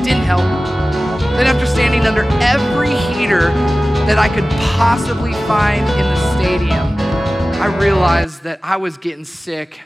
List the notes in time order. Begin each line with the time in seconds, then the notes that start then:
0.10 D2 F#2 A2 D3 F#3 A3 C#4 F#4, kick, crash, shekere
0.24 F#2, muted clean electric guitar stroke, kick, shekere
0.37 F#2 A2 F#3 A3 C#4 F#4, closed hi-hat, shekere
0.51 C#3 A3 C#4 E4 F#4, muted clean electric guitar stroke, shekere
0.65 muted fingered electric bass stroke, muted clean electric guitar stroke, closed hi-hat, shekere
0.79 D2 D3, muted clean electric guitar stroke, shekere
0.92 F#3 A3 C#4 F#4, open hi-hat, shekere
1.06 E3, muted fingered electric bass stroke, muted clean electric guitar stroke, shekere
1.19 C#2 B2 D3 B4, muted clean electric guitar stroke, closed hi-hat, shekere
1.34 F#3 A3 C#4 F#4, closed hi-hat, shekere
1.47 D3, snare, closed hi-hat, shekere
1.61 closed hi-hat, shekere
1.74 A2 C#3 E3 F#3 A3 C#4 E4 F#4 A4, muted clean electric guitar stroke, closed hi-hat, shekere
1.89 muted clean electric guitar stroke, snare, closed hi-hat, shekere
2.02 E3 F#3 A3 C#4 E4 F#4, kick, closed hi-hat, shekere
2.17 C#2, muted clean electric guitar stroke, closed hi-hat, shekere
2.30 E2 G#2 B2 D3 B3 D4 G#4, kick, closed hi-hat, shekere
2.44 G#2, muted clean electric guitar stroke, kick, snare, shekere
2.57 B2 D3 B3 D4 G#4 B4, snare, closed hi-hat, shekere
2.71 E3 G#3 B3 D4 F#4, muted clean electric guitar stroke, shekere
2.85 muted clean electric guitar stroke, muted fingered electric bass stroke, closed hi-hat, shekere
2.99 E2 F#3, muted clean electric guitar stroke, closed hi-hat, shekere
3.13 G#2 B2 B3 D4 G#4, open hi-hat, shekere
3.26 E3, muted clean electric guitar stroke, muted fingered electric bass stroke, closed hi-hat, shekere
3.40 D2, muted clean electric guitar stroke, closed hi-hat, shekere
3.54 B3 D4 G#4, snare, shekere
3.67 D3, snare, closed hi-hat, shekere
3.81 snare, closed hi-hat, shekere
3.95 G#3 B3 D4 F#4 G#4, closed hi-hat, shekere
4.08 muted clean electric guitar stroke, shekere
4.22 A2 C#3 F#3 G#3 B3 D4 F#4 G#4, kick, closed hi-hat, shekere
4.26 A4
4.36 D2, muted clean electric guitar stroke, closed hi-hat, shekere
4.50 D2 D3 F#3 A3 C#4 A4, kick, closed hi-hat, shekere
4.64 F#2, kick, shekere
4.78 F#3 A3 C#4 A4, closed hi-hat, shekere
4.91 C#3 A3 C#4 E4 F#4, muted clean electric guitar stroke, snare, shekere
5.05 muted clean electric guitar stroke, muted fingered electric bass stroke, closed hi-hat, shekere
5.20 D2 D3, muted clean electric guitar stroke, shekere
5.32 A2 C#3 F#3 A3 C#4 A4, open hi-hat, shekere
5.47 E3, muted clean electric guitar stroke, muted fingered electric bass stroke, shekere
5.58 C#2, muted clean electric guitar stroke, closed hi-hat, shekere
5.74 F#3 A3 A4, muted clean electric guitar stroke, snare, closed hi-hat, shekere
5.86 B2 D3 B4, closed hi-hat, shekere
6.01 closed hi-hat, shekere
6.15 E3 F#3 A3 C#4 E4 F#4 A4, closed hi-hat, shekere
6.30 muted clean electric guitar stroke, snare, closed hi-hat, shekere
6.43 C#3 E3 F#3 A3 C#4 E4 A4 C#5, kick, closed hi-hat, shekere
6.57 C#2, muted clean electric guitar stroke, closed hi-hat, shekere
6.70 E2 D3 E3 G#3 B3 D4 G#4 E5, kick, closed hi-hat, shekere
6.85 G#2, muted clean electric guitar stroke, kick, shekere
6.97 C#3 E3 B3 D4 G#4 C#5, snare, closed hi-hat, shekere
7.12 E3 G#3 B3 E4 F#4, muted clean electric guitar stroke, kick, shekere
7.26 muted clean electric guitar stroke, muted fingered electric bass stroke, closed hi-hat, shekere
7.39 E2 F#3, muted clean electric guitar stroke, closed hi-hat, shekere
7.53 D3 E3 G#3 B3 D4 G#4 D5, open hi-hat, shekere
7.67 E3, muted clean electric guitar stroke, muted fingered electric bass stroke, closed hi-hat, shekere
7.80 D2, muted clean electric guitar stroke, closed hi-hat, shekere
7.94 E3 D4 G#4, shekere
8.07 D3, snare, closed hi-hat, shekere